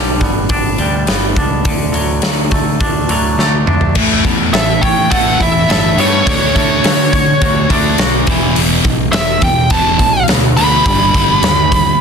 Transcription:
Already playing: picked electric bass B1, clean electric guitar G2 D3 G3 D4
0.21 picked electric bass G1, clean electric guitar B3, kick, open hi-hat
0.49 picked electric bass G1, clean electric guitar D4, kick, open hi-hat
0.78 picked electric bass D2, clean electric guitar G3, open hi-hat
1.07 picked electric bass G1, clean electric guitar B3, snare, open hi-hat
1.36 picked electric bass C#2, clean electric guitar D4, kick, open hi-hat
1.65 picked electric bass D2, clean electric guitar D3, kick, open hi-hat
1.92 picked electric bass D2, clean electric guitar F#3, open hi-hat
2.22 picked electric bass D2, clean electric guitar F#3, snare, open hi-hat
2.51 picked electric bass D2, clean electric guitar A3, kick, open hi-hat
2.80 picked electric bass D2, clean electric guitar D4, kick, open hi-hat
3.09 picked electric bass D2, clean electric guitar F#3, open hi-hat
3.38 picked electric bass D2, clean electric guitar A3, snare
3.66 picked electric bass D2, clean electric guitar D4, mid tom
3.81 floor tom
3.95 picked electric bass A1, distorted electric guitar A2 E3 A3, clean electric guitar A3, kick, crash
4.24 picked electric bass E2, distorted electric guitar A2 E3, clean electric guitar B3, kick, open hi-hat
4.53 picked electric bass A1, distorted electric guitar A2 E3, clean electric guitar A4, lead electric guitar E5, snare, open hi-hat
4.82 picked electric bass A2, distorted electric guitar A2 E3, clean electric guitar C#5, lead electric guitar G5, kick, open hi-hat
5.10 picked electric bass A1, distorted electric guitar A2 E3 A3, clean electric guitar A4, lead electric guitar F#5, kick, open hi-hat
5.40 picked electric bass E1, distorted electric guitar A2 E3, clean electric guitar E4, lead electric guitar E5, kick, open hi-hat
5.68 picked electric bass G1, distorted electric guitar A2 E3, clean electric guitar A4, lead electric guitar E5, snare, open hi-hat
5.97 picked electric bass G2, distorted electric guitar A2 E3 A3, clean electric guitar B3, lead electric guitar C#5, open hi-hat
6.26 picked electric bass D2, distorted electric guitar D3 A3 D4, clean electric guitar D3, kick, open hi-hat
6.55 picked electric bass D2, distorted electric guitar D3 A3 D4, clean electric guitar A3, kick, open hi-hat
6.84 distorted electric guitar D3 A3, picked electric bass D3, clean electric guitar F#4, snare, open hi-hat
7.12 distorted electric guitar D3 A3, clean electric guitar C#5, kick, open hi-hat
7.42 picked electric bass D2, distorted electric guitar D3 A3, clean electric guitar F#4, kick, open hi-hat
7.70 picked electric bass D2, distorted electric guitar D3 A3 D4, clean electric guitar D4, kick, open hi-hat
7.98 picked electric bass B1, distorted electric guitar D3 A3, clean electric guitar F#4, snare, open hi-hat
8.27 picked electric bass E1, distorted electric guitar E2 B2 E3, clean electric guitar E3, kick, open hi-hat
8.56 picked electric bass E1, distorted electric guitar E2 B2 E3, open hi-hat
8.84 picked electric bass B1, distorted electric guitar E2 B2, kick, open hi-hat
9.12 picked electric bass E1, distorted electric guitar E2 B2, lead electric guitar E5, snare, open hi-hat
9.42 picked electric bass E2, distorted electric guitar E2 B2, lead electric guitar G5, kick, open hi-hat
9.70 picked electric bass E1, distorted electric guitar E2 B2 E3, lead electric guitar A5, kick, open hi-hat
9.99 picked electric bass B1, distorted electric guitar E2 B2, kick, open hi-hat
10.28 picked electric bass D2, distorted electric guitar E2 B2, snare, open hi-hat
10.56 picked electric bass D2, distorted electric guitar E2 B2 E3, lead electric guitar B5, open hi-hat
10.85 picked electric bass G1, distorted electric guitar G2 D3 G3, kick, open hi-hat
11.14 picked electric bass G1, distorted electric guitar G2 D3 G3, kick, open hi-hat
11.42 picked electric bass D#2, distorted electric guitar G2 D3, snare, open hi-hat
11.72 distorted electric guitar G2 D3, kick, open hi-hat

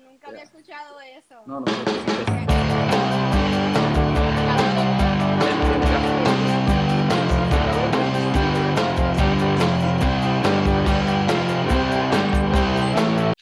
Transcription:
1.67 snare
1.87 snare
2.08 snare
2.27 mid tom
2.47 overdriven electric guitar D2 A2 D3, transistor combo organ A4 D5 F#5, kick, crash, shaker
2.69 transistor combo organ A4 D5 F#5, crash, shaker
2.90 overdriven electric guitar C3 G3 C4, transistor combo organ G4 C5 G5, snare, crash, shaker
3.10 transistor combo organ G4 C5 G5, crash, shaker
3.30 overdriven electric guitar G2, transistor combo organ G4 D5 G5, kick, crash, shaker
3.35 overdriven electric guitar D3 G3
3.52 transistor combo organ G4 D5 G5, crash, shaker
3.73 overdriven electric guitar D2 A2 D3, transistor combo organ A4 D5 F#5, snare, crash, shaker
3.94 transistor combo organ A4 D5 F#5, kick, crash, shaker
4.15 overdriven electric guitar D2 A2 D3, transistor combo organ A4 D5 F#5, kick, crash, shaker
4.36 transistor combo organ A4 D5 F#5, crash, shaker
4.55 overdriven electric guitar C3, transistor combo organ G4 C5 G5, snare, crash, shaker
4.60 overdriven electric guitar G3 C4
4.77 transistor combo organ G4 C5 F#5, crash, shaker
4.98 overdriven electric guitar G2 D3 G3, transistor combo organ G4 D5 G5, kick, crash, shaker
5.20 transistor combo organ G4 D5 E5, crash, shaker
5.38 overdriven electric guitar D2, transistor combo organ A4 D5 F#5, snare, crash, shaker
5.42 overdriven electric guitar A2 D3
5.59 transistor combo organ A4 D5 F#5, kick, crash
5.64 shaker
5.80 transistor combo organ A4 D5 F#5, kick, crash
5.84 overdriven electric guitar D2 A2 D3, shaker
6.03 transistor combo organ A4 D5 F#5, crash, shaker
6.25 overdriven electric guitar C3 G3 C4, transistor combo organ G4 C5 G5, snare, crash, shaker
6.45 transistor combo organ G4 C5 G5, crash, shaker
6.67 overdriven electric guitar G2 D3 G3, transistor combo organ G4 D5 G5, kick, crash, shaker
6.88 transistor combo organ G4 D5 G5, crash, shaker
7.08 overdriven electric guitar F2 C3 F3, transistor combo organ F4 C5 F5, snare, crash, shaker
7.29 transistor combo organ F4 C5 F5, kick, crash, shaker
7.51 overdriven electric guitar D2 A2 D3, transistor combo organ A4 D5 F#5, kick, crash, shaker
7.72 transistor combo organ A4 D5 F#5, crash, shaker
7.92 overdriven electric guitar C3 G3 C4, transistor combo organ C5 G5, snare, crash, shaker
7.96 transistor combo organ G4
8.14 transistor combo organ G4 C5 G5, crash, shaker
8.34 overdriven electric guitar G2 D3 G3, transistor combo organ G4 D5 G5, kick, crash, shaker
8.55 transistor combo organ G4 D5 G5, crash, shaker
8.76 overdriven electric guitar F2 C3 F3, transistor combo organ F4 C5 F5, snare, crash, shaker
8.96 transistor combo organ F4 C5 F5, kick, crash, shaker
9.17 overdriven electric guitar G2 D3 G3, transistor combo organ G4 D5 G5, kick, crash, shaker
9.39 transistor combo organ G4 D5 G5, crash, shaker
9.59 overdriven electric guitar F2 C3 F3, transistor combo organ F4 C5 F5, snare, crash, shaker
9.80 transistor combo organ F4 F5, crash, shaker
9.84 transistor combo organ C5
10.01 overdriven electric guitar C3 G3 C4, transistor combo organ G4 C5 G5, kick, crash, shaker
10.22 transistor combo organ G4 C5, crash, shaker
10.26 transistor combo organ G5
10.43 overdriven electric guitar G2 D3 G3, snare, crash, shaker
10.47 transistor combo organ G4 D5 G5
10.65 transistor combo organ G4 D5 G5, kick, crash, shaker
10.86 overdriven electric guitar G2 D3 G3, transistor combo organ G4 D5 G5, kick, crash, shaker
11.07 transistor combo organ G4 D5 G5, crash, shaker
11.27 overdriven electric guitar F2 C3 F3, transistor combo organ F4 C5 F5, snare, crash, shaker
11.46 transistor combo organ F4 C5 F5, crash, shaker
11.66 overdriven electric guitar C3, transistor combo organ G4 C5 G5, kick, crash, shaker
11.71 overdriven electric guitar G3 C4
11.88 transistor combo organ G4 C5 G5, crash, shaker
12.10 overdriven electric guitar G2 D3 G3, transistor combo organ G4 D5 G5, snare, crash, shaker
12.32 transistor combo organ G4 D5 G5, kick, crash, shaker
12.50 overdriven electric guitar C3 G3, transistor combo organ G4 C5 G5, kick, crash
12.55 overdriven electric guitar C4, shaker
12.73 transistor combo organ G4 C5 G5, crash, shaker
12.93 overdriven electric guitar A2 E3 A3, transistor combo organ E4 A4 E5, crash
12.97 snare, shaker
13.16 transistor combo organ E4 A4 E5, crash, shaker

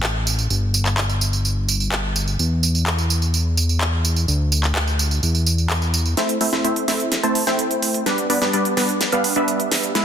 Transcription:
Already playing: analog synth bass A1
0.03 clap, tambourine
0.27 tambourine
0.39 tambourine
0.50 analog synth bass G1, tambourine
0.74 tambourine
0.86 clap, tambourine
0.98 clap, tambourine
1.10 tambourine
1.21 tambourine
1.33 tambourine
1.45 tambourine
1.69 tambourine
1.80 tambourine
1.92 clap, tambourine
2.16 tambourine
2.28 tambourine
2.39 analog synth bass E2, tambourine
2.63 tambourine
2.75 tambourine
2.87 clap, tambourine
2.98 tambourine
3.10 tambourine
3.22 tambourine
3.34 tambourine
3.57 tambourine
3.69 tambourine
3.81 clap, tambourine
4.05 tambourine
4.16 tambourine
4.28 analog synth bass D2, tambourine
4.52 tambourine
4.64 clap, tambourine
4.75 clap, tambourine
4.87 tambourine
4.99 tambourine
5.11 tambourine
5.23 analog synth bass E2, tambourine
5.35 tambourine
5.46 tambourine
5.58 tambourine
5.70 clap, tambourine
5.82 tambourine
5.94 tambourine
6.06 tambourine
6.17 supersaw synth A3 C4 E4 C5 E5, snare, closed hi-hat
6.29 closed hi-hat
6.41 supersaw synth A3 C4 E4 C5 E5, open hi-hat
6.53 supersaw synth A3 C4 E4 C5 E5, snare, closed hi-hat
6.64 supersaw synth A3 C4 E4 C5 E5, closed hi-hat
6.76 closed hi-hat
6.88 supersaw synth A3 C4 E4 C5 E5, snare, open hi-hat
7.00 closed hi-hat
7.12 snare, closed hi-hat
7.23 supersaw synth A3 C4 E4 C5 A5, closed hi-hat
7.35 open hi-hat
7.47 supersaw synth A3 C4 E4 C5 G5, snare, closed hi-hat
7.59 closed hi-hat
7.71 closed hi-hat
7.82 open hi-hat
7.94 closed hi-hat
8.06 supersaw synth G3 B3 D4 B4 D5, snare, closed hi-hat
8.18 closed hi-hat
8.30 supersaw synth G3 B3 D4 B4 D5, open hi-hat
8.42 supersaw synth G3 B3 D4 B4 D5, snare, closed hi-hat
8.53 supersaw synth G3 B3 D4 B4 D5, closed hi-hat
8.65 closed hi-hat
8.77 supersaw synth G3 B3 D4 B4 D5, snare, open hi-hat
8.89 closed hi-hat
9.01 snare, closed hi-hat
9.12 supersaw synth G3 B3 D4 B4 F5, closed hi-hat
9.24 open hi-hat
9.36 supersaw synth G3 B3 D4 B4 E5, closed hi-hat
9.48 closed hi-hat
9.60 closed hi-hat
9.71 snare, open hi-hat
9.83 closed hi-hat
9.95 supersaw synth G#3 B3 E4 B4 E5, snare, closed hi-hat

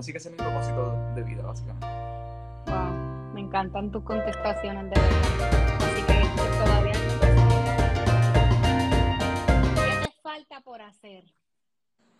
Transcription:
0.38 upright bass A#1, cavaquinho F4 A#4 D5
1.82 cavaquinho F4 A#4 D5
2.67 upright bass C2, cavaquinho E4 G4 C5
4.10 steel pan C5 E5
4.18 steel pan E5
4.25 steel pan E5
4.32 steel pan E5
4.40 steel pan E5
4.48 steel pan E5
4.56 steel pan E5
4.95 upright bass D#2, steel pan A#4 D#5, kick, crash, cowbell
5.10 cavaquinho D#4 G4 A#4, cross-stick
5.23 upright bass A#1, cavaquinho D#4 G4 A#4, closed hi-hat
5.39 steel pan D5 F5, closed hi-hat
5.51 cavaquinho D#4 G4 A#4, steel pan D#5 G5, kick, closed hi-hat, cowbell
5.67 cavaquinho D#4 G4 A#4
5.80 upright bass D#3, cavaquinho D#4 G4 A#4, steel pan D#5, cross-stick, closed hi-hat
5.84 steel pan G5
5.95 closed hi-hat
6.08 steel pan G5 A#5, kick, closed hi-hat, cowbell
6.23 cross-stick
6.36 upright bass A#1, cavaquinho D#4 G4 A#4, steel pan C5 D#5, closed hi-hat, cowbell
6.47 steel pan D#5
6.52 steel pan D#5, closed hi-hat
6.64 cavaquinho D#4 G4 A#4, steel pan D#5, kick, closed hi-hat, cowbell
6.70 steel pan D#5
6.79 steel pan D#5
6.86 steel pan D#5
6.93 upright bass A#1, cavaquinho D#4 G4 A#4, closed hi-hat
7.09 closed hi-hat
7.21 upright bass A#1, steel pan A#4 D5, kick, closed hi-hat, cowbell
7.37 cavaquinho D4 F4 A#4, cross-stick
7.49 upright bass F2, cavaquinho D4 F4 A#4, closed hi-hat
7.66 steel pan D5 F5, closed hi-hat
7.78 cavaquinho D4 F4 A#4, steel pan D5 G5, kick, closed hi-hat, cowbell
7.95 cavaquinho D4 F4 A#4
8.06 upright bass A#2, cavaquinho D4 F4 C5, steel pan D#5 G5, cross-stick, closed hi-hat
8.22 closed hi-hat
8.34 steel pan F5 A#5, kick, closed hi-hat, cowbell
8.50 cross-stick
8.63 upright bass F2, cavaquinho D4 F4 A#4, steel pan G5 A#5, closed hi-hat, cowbell
8.72 steel pan A#5
8.79 steel pan A#5, closed hi-hat
8.86 steel pan A#5
8.91 cavaquinho D4 F4 A#4, steel pan A#5, kick, closed hi-hat, cowbell
9.02 steel pan A#5
9.09 steel pan A#5
9.19 upright bass F2, cavaquinho D4 F4 A#4, steel pan D#5 G5, closed hi-hat
9.36 closed hi-hat
9.48 upright bass C2, steel pan C5 F5, kick, closed hi-hat, cowbell
9.63 cavaquinho D#4 G4 C5, cross-stick
9.76 upright bass G2, cavaquinho D#4 G4 C5, steel pan C5 D#5, closed hi-hat
9.91 closed hi-hat

